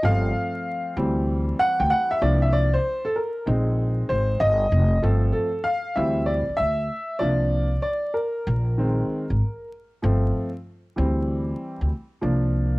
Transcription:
0.03 upright bass G1, grand piano F3 A3 C4 F5
0.97 upright bass D2, grand piano E3 G3 C4
1.59 grand piano F#5
1.80 upright bass D2, grand piano G5
1.90 grand piano F#5
2.11 grand piano E5
2.21 upright bass C2, grand piano F3 A#3 D4 D5
2.42 grand piano E5
2.53 grand piano D5
2.74 grand piano C5
3.05 grand piano A4
3.16 grand piano A#4
3.46 upright bass A#1, grand piano G#3 C4 D#4
4.09 upright bass G#1, grand piano C5
4.40 upright bass G1, grand piano D#5
4.72 upright bass F1
5.02 upright bass G1, grand piano F3 A3 C4 A4
5.33 grand piano A4
5.64 grand piano F5
5.96 upright bass D2, grand piano E3 G3 C4 E5
6.26 grand piano D5
6.49 muted upright bass stroke
6.57 upright bass D2, grand piano E5
7.19 upright bass C2, grand piano F3 A#3 D4 D5
7.82 grand piano D5
8.14 grand piano A#4
8.47 upright bass A#1
8.78 grand piano D#3 G#3 C4
9.30 upright bass G#1
10.02 upright bass G1, grand piano F3 A3 C4
10.96 upright bass D2, grand piano E3 G3 C4
11.81 upright bass D2
12.21 upright bass C2, grand piano F3 A#3 D4

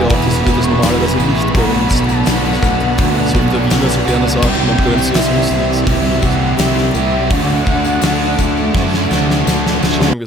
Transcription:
Already playing: distorted electric guitar B2 E3, overdriven electric guitar E3 G#3 B3 E4 G#4, string machine G#4 B4 E5 B5, flute G#5
0.10 fingered electric bass E1, overdriven electric guitar E2 B2 E3 G#3 B3, flute B5, kick, open hi-hat
0.14 overdriven electric guitar G#4
0.30 tambourine
0.46 fingered electric bass E1, overdriven electric guitar E3 G#3 B3 E4 G#4, kick, tambourine
0.64 flute C#6
0.82 fingered electric bass E1, distorted electric guitar E2 B2 E3, overdriven electric guitar E3 G#3 B3 E4, flute B5, snare, open hi-hat, tambourine
1.02 snare
1.18 fingered electric bass A1, overdriven electric guitar E3 G#3 B3 G#4, tambourine
1.38 flute C#6
1.53 fingered electric bass B1, overdriven electric guitar B2 F#3 B3 D4 F#4, string machine A4 D5 F#5, flute B5, kick, open hi-hat
1.57 overdriven electric guitar D4
1.91 fingered electric bass B1, kick
2.09 flute A5, tambourine
2.26 fingered electric bass B1, distorted electric guitar B2, overdriven electric guitar F#3 B3 D4 F#4, snare, open hi-hat, tambourine
2.30 flute F#5
2.63 fingered electric bass B1, distorted electric guitar F#3 B3, kick, tambourine
2.97 fingered electric bass D2, overdriven electric guitar B2 F#3 B3 D4 F#4, kick, open hi-hat
3.18 tambourine
3.33 fingered electric bass B1, overdriven electric guitar B2 F#3 B3 D4 F#4, kick, tambourine
3.70 fingered electric bass B1, distorted electric guitar B2 F#3 B3, overdriven electric guitar B2 F#3 B3 D4, snare, open hi-hat, tambourine
3.90 snare
4.05 fingered electric bass C#2, overdriven electric guitar B3 D4 F#4, tambourine
4.41 fingered electric bass C2, overdriven electric guitar C3 E3 G3 C4 E4 G4, string machine G4 E5 C6, flute G5, kick, crash
4.79 fingered electric bass C2, kick
4.98 tambourine
5.14 fingered electric bass C2, distorted electric guitar C3, overdriven electric guitar E3 G3 C4 G4, flute E5, snare, open hi-hat, tambourine
5.50 fingered electric bass C2, distorted electric guitar G3 C4, tambourine
5.85 fingered electric bass C2, overdriven electric guitar C3 E3 G3 C4 G4, flute E5, kick, open hi-hat
6.05 tambourine
6.21 fingered electric bass C2, overdriven electric guitar G3 C4 E4 G4, flute F#5, kick, tambourine
6.25 overdriven electric guitar C3 G3
6.57 fingered electric bass C2, overdriven electric guitar C3 G3 C4 E4, distorted electric guitar C3 G3 C4, flute E5, snare, open hi-hat, tambourine
6.78 snare
6.94 fingered electric bass C2, overdriven electric guitar G3 C4 G4, flute E5, tambourine
7.29 fingered electric bass D2, overdriven electric guitar D3 F#3 A3 D4 F#4, string machine A4 F#5 D6, flute F#5, kick, open hi-hat, tambourine
7.67 fingered electric bass D2, kick, tambourine
7.85 tambourine
8.00 fingered electric bass D2, overdriven electric guitar D3 A3 D4 F#4, snare, open hi-hat, tambourine
8.20 tambourine
8.37 fingered electric bass D2, distorted electric guitar A3 D4, kick, tambourine
8.57 tambourine
8.73 fingered electric bass F#2, overdriven electric guitar D3 A3 D4 F#4, kick, snare, tambourine
8.94 snare
9.08 fingered electric bass D2, overdriven electric guitar A3 D4 F#4, tambourine
9.12 overdriven electric guitar D3 F#3, snare
9.30 snare
9.45 fingered electric bass D2, distorted electric guitar D3 A3 D4, overdriven electric guitar D3 F#3 A3 D4, snare, tambourine
9.66 snare
9.79 fingered electric bass D2, overdriven electric guitar A3 D4 F#4, tambourine
9.84 snare
10.00 snare, tambourine

